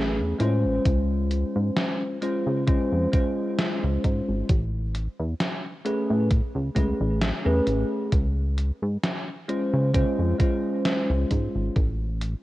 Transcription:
0.00 0.21 A1 medium
0.00 0.35 A3 medium
0.00 0.35 C#4 medium
0.00 0.35 G#4 medium
0.00 0.36 B4 medium
0.19 0.34 E2 medium
0.39 0.66 A2 loud
0.39 2.16 G#3 medium
0.39 2.17 C#4 medium
0.39 2.17 F4 medium
0.39 2.18 C5 medium
0.39 closed hi-hat medium
0.65 0.80 A1 medium
0.86 1.44 C#2 loud
0.86 kick loud
0.86 closed hi-hat medium
1.31 closed hi-hat medium
1.56 1.71 G#2 loud
1.76 snare loud
1.76 closed hi-hat medium
2.21 2.62 G#3 medium
2.21 2.62 C#4 medium
2.21 2.63 F4 medium
2.21 2.63 C5 medium
2.21 closed hi-hat medium
2.47 2.78 C#3 medium
2.67 3.08 G#3 medium
2.67 3.08 C#4 medium
2.67 3.08 F4 medium
2.67 3.08 C5 medium
2.67 kick loud
2.67 closed hi-hat medium
2.92 3.07 F2 medium
3.11 4.46 G#3 medium
3.11 4.46 C#4 medium
3.11 4.47 F4 medium
3.11 4.48 C5 medium
3.11 kick loud
3.11 closed hi-hat medium
3.58 snare loud
3.58 closed hi-hat medium
3.83 3.98 C#2 medium
4.04 4.21 G#2 medium
4.04 kick medium
4.04 closed hi-hat medium
4.28 4.43 G#1 medium
4.49 5.08 A1 loud
4.49 kick loud
4.49 closed hi-hat medium
4.95 closed hi-hat medium
5.19 5.34 E2 loud
5.40 snare loud
5.40 closed hi-hat medium
5.85 6.27 A3 medium
5.85 6.28 C#4 medium
5.85 6.28 G#4 medium
5.85 6.28 B4 loud
5.85 closed hi-hat medium
6.10 6.42 A2 medium
6.31 kick loud
6.31 closed hi-hat medium
6.55 6.70 C#2 loud
6.75 6.94 C#2 medium
6.75 7.18 A3 medium
6.75 7.18 C#4 medium
6.75 7.19 G#4 medium
6.75 7.19 B4 medium
6.75 kick medium
6.75 closed hi-hat medium
7.01 7.32 A1 loud
7.22 snare loud
7.22 closed hi-hat medium
7.45 7.61 E2 medium
7.45 8.10 A3 medium
7.45 8.10 C#4 medium
7.45 8.10 G#4 medium
7.45 8.11 B4 loud
7.67 7.85 A1 medium
7.67 closed hi-hat medium
8.12 8.71 C#2 loud
8.12 kick loud
8.12 closed hi-hat medium
8.58 closed hi-hat medium
8.82 8.98 G#2 loud
9.04 snare loud
9.04 closed hi-hat medium
9.48 9.89 G#3 medium
9.48 9.89 C#4 medium
9.48 9.90 F4 medium
9.48 9.90 C5 medium
9.48 closed hi-hat medium
9.73 10.05 C#3 medium
9.94 10.35 G#3 medium
9.94 10.35 C#4 medium
9.94 10.35 F4 medium
9.94 10.35 C5 medium
9.94 kick loud
9.94 closed hi-hat medium
10.19 10.34 F2 medium
10.38 11.73 G#3 medium
10.38 11.74 C#4 medium
10.38 11.74 F4 medium
10.38 11.75 C5 medium
10.38 kick loud
10.38 closed hi-hat medium
10.85 snare loud
10.85 closed hi-hat medium
11.10 11.25 C#2 loud
11.31 11.48 G#2 medium
11.31 kick medium
11.31 closed hi-hat medium
11.55 11.70 G#1 medium
11.76 12.35 A1 loud
11.76 kick loud
11.76 closed hi-hat medium
12.22 closed hi-hat medium

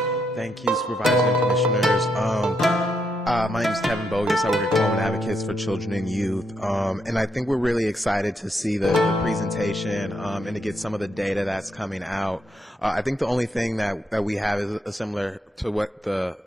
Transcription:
0.00 0.66 C3 medium
0.00 0.63 B4 medium
0.00 1.06 B4 medium
0.67 1.03 C5 loud
1.05 2.60 B2 medium
1.05 1.11 B4 medium
1.05 2.84 B4 loud
1.12 1.18 B4 medium
1.19 1.26 B4 medium
1.27 1.34 B4 medium
1.35 1.41 B4 medium
1.42 1.49 B4 medium
1.50 1.56 B4 medium
1.65 1.82 B4 medium
1.83 3.73 A4 loud
1.83 2.20 A4 medium
2.20 2.38 F4 medium
2.44 2.61 A4 medium
2.59 5.18 F3 medium
2.59 2.86 E4 medium
2.59 3.81 F4 medium
2.86 3.70 F4 medium
3.64 3.90 E4 medium
3.84 6.03 F4 medium
3.84 4.25 F4 medium
4.27 4.48 A4 medium
4.27 4.75 A4 medium
4.49 4.71 B4 medium
4.49 6.30 B4 medium
4.71 7.73 A2 medium
4.71 7.69 A4 medium
4.75 7.71 A4 medium
8.84 12.46 A2 soft
8.88 12.50 E3 soft
8.94 12.56 A3 medium
8.94 12.53 A4 medium
8.94 12.54 A4 medium

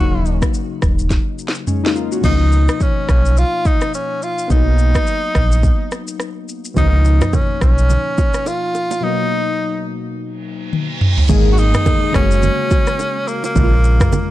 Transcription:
0.00 0.42 D#1 loud
0.00 2.19 C#3 medium
0.00 2.23 F#3 medium
0.00 1.64 A#3 medium
0.00 1.65 D#4 medium
0.00 0.39 F#4 loud
0.26 shaker medium
0.42 kick medium
0.42 cross-stick loud
0.42 shaker medium
0.54 shaker medium
0.82 1.18 D#1 loud
0.82 kick loud
0.82 cross-stick loud
0.82 shaker medium
0.99 shaker medium
1.11 kick medium
1.11 snare medium
1.11 shaker medium
1.39 shaker medium
1.48 snare medium
1.55 shaker medium
1.67 1.83 G#3 medium
1.67 1.83 C#4 medium
1.67 mid tom medium
1.67 shaker medium
1.84 1.95 A#3 medium
1.84 1.95 D#4 medium
1.84 snare medium
1.96 2.11 A#3 medium
1.96 2.11 F4 medium
1.96 shaker medium
2.12 2.39 C#4 medium
2.12 2.39 F#4 medium
2.12 shaker medium
2.21 2.68 C#2 loud
2.21 4.45 B2 medium
2.21 4.46 F3 medium
2.21 4.47 A#3 medium
2.21 2.83 D#4 loud
2.21 kick loud
2.21 crash medium
2.21 shaker medium
2.26 4.47 D#4 medium
2.52 shaker medium
2.69 cross-stick loud
2.69 shaker medium
2.80 3.09 C#4 medium
2.80 kick medium
2.80 shaker medium
3.09 3.44 B1 medium
3.09 3.39 C#4 medium
3.09 kick loud
3.09 cross-stick loud
3.09 shaker medium
3.25 shaker medium
3.37 3.68 F4 loud
3.37 shaker medium
3.65 3.94 D#4 loud
3.65 kick loud
3.65 shaker medium
3.81 cross-stick medium
3.81 shaker medium
3.94 4.24 C#4 medium
3.94 shaker medium
4.22 4.50 F4 loud
4.22 shaker soft
4.38 shaker medium
4.48 4.95 B1 loud
4.48 6.72 F#3 medium
4.48 6.73 A#3 medium
4.48 6.71 B3 medium
4.48 6.16 D#4 loud
4.48 kick loud
4.48 shaker medium
4.53 6.74 D#4 medium
4.79 shaker medium
4.95 kick medium
4.95 cross-stick loud
4.95 shaker medium
5.07 shaker medium
5.35 5.70 A#1 medium
5.35 kick loud
5.35 cross-stick loud
5.35 shaker medium
5.52 shaker medium
5.63 kick medium
5.63 shaker medium
5.92 cross-stick medium
5.92 shaker medium
6.08 shaker medium
6.20 cross-stick medium
6.20 shaker medium
6.49 shaker medium
6.65 shaker medium
6.74 7.21 C#2 loud
6.74 8.98 B2 medium
6.74 8.99 F3 medium
6.74 8.99 A#3 medium
6.74 7.36 D#4 loud
6.74 kick loud
6.74 low conga medium
6.74 shaker medium
6.79 9.00 D#4 medium
7.05 low bongo medium
7.05 shaker medium
7.21 cross-stick loud
7.21 mid tom medium
7.21 low bongo medium
7.21 shaker medium
7.33 7.62 C#4 medium
7.33 kick medium
7.33 high bongo medium
7.33 low conga medium
7.33 shaker medium
7.61 7.97 B1 medium
7.61 8.49 C#4 loud
7.61 kick loud
7.61 cross-stick loud
7.61 shaker medium
7.78 shaker medium
7.90 low conga medium
7.90 shaker medium
8.18 kick loud
8.18 low bongo medium
8.18 shaker medium
8.34 cross-stick medium
8.34 shaker medium
8.46 9.05 F4 loud
8.46 high bongo medium
8.46 shaker medium
8.75 high bongo medium
8.75 shaker medium
8.91 low bongo medium
8.91 shaker medium
9.01 11.24 B2 medium
9.01 11.25 F#3 medium
9.01 11.26 A#3 medium
9.01 9.88 D#4 loud
9.06 11.27 D#4 medium
10.16 reverse cymbal medium
10.73 high tom medium
11.01 mid tom medium
11.18 floor tom medium
11.28 11.74 G#1 loud
11.28 12.14 D#3 medium
11.28 12.12 G#3 medium
11.28 12.14 A#3 medium
11.28 12.15 G#4 medium
11.28 kick loud
11.28 crash loud
11.28 downlifter medium
11.28 low conga medium
11.28 shaker medium
11.53 11.60 F#4 medium
11.58 12.15 D#4 loud
11.58 shaker medium
11.74 cross-stick loud
11.74 mid tom medium
11.74 shaker medium
11.86 kick medium
11.86 high bongo medium
11.86 low conga medium
11.86 shaker medium
12.12 12.50 F#1 loud
12.12 13.52 C#3 medium
12.12 13.53 G#3 medium
12.12 13.54 A#3 medium
12.12 13.30 C#4 loud
12.12 kick loud
12.12 cross-stick loud
12.12 shaker medium
12.17 13.54 F#4 medium
12.31 shaker medium
12.43 low conga medium
12.43 shaker medium
12.71 kick loud
12.71 low bongo medium
12.71 shaker medium
12.87 cross-stick medium
12.87 shaker medium
12.99 high bongo medium
12.99 shaker medium
13.28 13.44 A#3 medium
13.28 shaker medium
13.44 14.31 A#3 medium
13.44 low bongo medium
13.44 shaker medium
13.55 14.00 A#1 loud
13.55 14.31 C#3 medium
13.55 14.31 G#3 medium
13.55 14.31 A#3 medium
13.55 13.64 E4 medium
13.55 kick loud
13.55 low conga medium
13.55 shaker medium
13.64 14.31 F4 medium
13.84 shaker medium
14.00 kick loud
14.00 cross-stick loud
14.00 mid tom medium
14.00 shaker medium
14.12 high bongo medium
14.12 low conga medium
14.12 shaker medium

